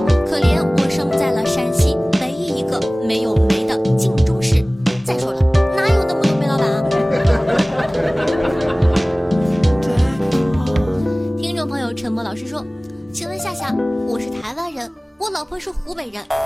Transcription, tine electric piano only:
0.00 0.11 A3 medium
0.00 0.10 D#4 medium
0.00 0.10 F#4 medium
0.00 0.11 G#4 medium
0.00 0.10 C5 medium
0.07 0.25 F4 medium
0.07 0.23 D5 loud
0.42 1.42 E3 medium
0.42 1.41 F3 soft
0.42 1.41 A3 soft
0.42 1.42 B3 soft
0.42 1.08 A4 medium
0.42 1.13 F5 loud
1.11 1.44 G4 medium
1.11 1.46 E5 medium
1.45 2.78 F4 medium
1.45 2.85 D5 medium
2.82 4.83 E4 medium
2.82 4.82 C5 medium
3.85 4.33 B2 medium
3.85 4.32 C3 medium
3.85 4.32 G3 medium
5.55 5.87 G4 medium
5.55 5.90 D5 loud
5.89 6.54 A4 medium
5.89 6.59 F5 medium
6.24 6.71 D3 medium
6.24 6.72 E3 medium
6.24 6.72 A3 medium
6.59 6.90 G4 medium
6.59 6.89 E5 medium
6.92 8.24 G4 medium
6.92 8.32 D5 medium
8.28 10.28 E4 medium
8.28 10.28 C5 medium
9.31 10.28 E3 medium
9.31 10.28 G3 soft
9.31 10.29 A3 medium
10.33 10.80 D#3 soft
10.33 10.80 A3 soft
10.33 10.81 C4 medium
10.96 12.98 G2 medium
10.96 12.99 A3 medium
10.96 13.00 D4 medium
11.01 13.01 E4 medium
11.01 13.02 F4 medium
11.06 13.03 B4 medium
13.26 13.38 D5 soft
13.39 13.58 F5 medium
13.60 13.92 G5 soft
13.69 14.42 A3 medium
13.69 14.42 C4 medium
13.74 14.42 E4 medium
13.74 14.42 G4 medium
13.79 14.42 B4 medium

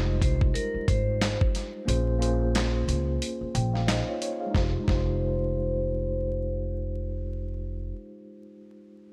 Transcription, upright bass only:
0.00 0.17 F1 loud
0.22 0.49 C2 medium
0.74 muted upright bass stroke soft
0.88 1.32 G#1 medium
1.88 2.84 A#1 loud
2.88 3.16 C#2 loud
3.41 muted upright bass stroke soft
3.55 3.99 A#1 loud
4.55 4.75 F1 loud
4.88 7.91 F1 medium

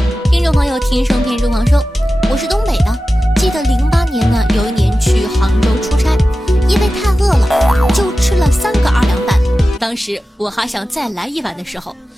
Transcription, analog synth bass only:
0.25 0.36 B1 medium
0.39 0.50 B1 medium
0.54 0.64 E1 loud
0.82 0.93 E1 loud
0.96 1.07 E1 medium
1.10 1.21 E1 loud
1.38 1.49 E1 loud
1.52 1.63 E1 medium
1.67 1.78 B1 loud
1.95 2.06 E1 loud
2.09 2.20 E1 medium
2.23 2.34 E1 loud
2.52 2.62 E1 medium
2.66 2.77 E1 medium
2.80 2.91 A1 loud
3.08 3.19 A1 loud
3.22 3.33 A1 medium
3.36 3.47 A1 loud
3.65 3.76 A1 medium
3.79 3.90 A1 medium
3.93 4.04 A1 loud
4.21 4.32 A2 medium
4.35 4.46 A1 medium
4.50 4.60 G1 loud
4.78 4.89 A2 medium
4.92 5.03 A1 medium
5.06 5.17 B1 medium
5.35 5.46 B1 medium
5.49 5.60 B1 medium
5.63 5.74 B1 loud
5.91 6.02 B1 medium
6.05 6.16 B1 medium
6.20 6.30 F#1 loud
6.48 6.59 B1 medium
6.62 6.73 B1 medium
6.76 6.87 B1 loud
7.04 7.15 B1 loud
7.18 7.29 B1 medium
7.33 7.44 B1 loud
7.61 7.72 B1 medium
7.75 7.86 B1 medium
7.89 8.00 B1 loud
8.18 8.28 B1 medium
8.32 8.43 B1 medium
8.46 8.57 F#1 loud
8.74 8.85 B1 medium
8.89 8.99 B1 medium
9.03 9.13 B1 loud
9.31 9.42 B1 medium
9.45 9.56 B1 medium
9.59 9.70 E1 loud

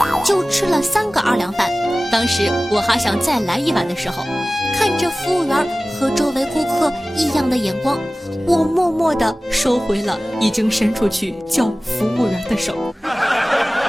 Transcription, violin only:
0.00 0.34 E5 loud
0.33 1.24 C#5 medium
1.52 1.86 F5 loud
1.85 2.75 G5 loud
2.74 3.06 F5 loud
3.04 3.35 C#5 loud
3.36 3.98 C5 medium
3.97 4.26 G5 loud
4.25 5.17 G#5 loud
5.17 5.25 G5 medium
5.24 5.34 F5 medium
5.32 5.47 G5 medium
5.48 5.57 F5 loud
5.56 5.66 E5 medium
5.64 5.82 F5 loud
5.80 6.39 E5 medium
6.39 6.48 F5 medium
6.47 6.57 E5 medium
6.55 7.00 F5 loud
7.01 7.08 F5 medium
7.07 7.17 G5 medium
7.15 7.32 F5 medium
7.31 8.51 C5 medium
9.42 9.59 C5 medium
9.57 9.72 D5 medium
9.73 10.06 E5 medium
10.04 10.35 C5 medium
10.33 10.48 A4 medium
10.49 10.62 B4 medium
10.63 11.19 C5 medium
11.87 12.02 C5 medium
12.00 12.18 D5 medium
12.16 12.47 E5 medium
12.46 12.54 C5 medium
12.52 12.61 D5 medium
12.59 12.76 C5 medium
12.75 12.92 A4 medium

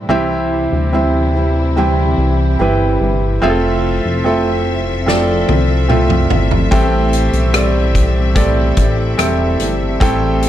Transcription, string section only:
0.09 3.39 C3 medium
0.09 3.39 E3 medium
0.09 3.39 G3 medium
0.09 3.39 E4 medium
3.42 6.68 F3 medium
3.42 10.48 A3 medium
3.42 10.48 C4 medium
3.42 10.48 E5 medium
6.73 10.48 G3 medium

